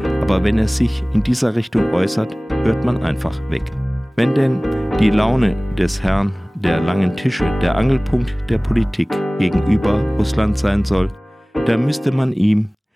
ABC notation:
X:1
M:4/4
L:1/16
Q:"Swing 16ths" 1/4=98
K:Cm
V:1 name="Grand piano"
[E,B,CG]8- [E,B,CG]2 z [E,B,CG]4- [E,B,CG] | [E,B,CG]8- [E,B,CG]2 z [E,B,CG]3 [E,B,CG]2 | [D,G,=B,G]8- [D,G,B,G]2 z [D,G,B,G]4- [D,G,B,G] | [D,G,=B,G]8- [D,G,B,G]2 z [D,G,B,G]3 [D,G,B,G]2 |
[E,B,CG]8- [E,B,CG]2 z [E,B,CG]4- [E,B,CG] |]
V:2 name="Upright bass" clef=bass
C,,6- C,, G,,, z3 B,,, z4 | C,,6- C,, B,,, C,,2 z4 A,,,2 | G,,,6- G,,, F,,, z3 G,,, z4 | G,,,6- G,,, F,,, G,,,2 z4 _D,,2 |
C,,6- C,, G,,, z3 B,,, z4 |]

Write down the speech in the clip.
Aber wenn er sich in dieser Richtung äußert, hört man einfach weg. Wenn denn die Laune des Herrn der langen Tische der Angelpunkt der Politik gegenüber Russland sein soll, da müsste man ihm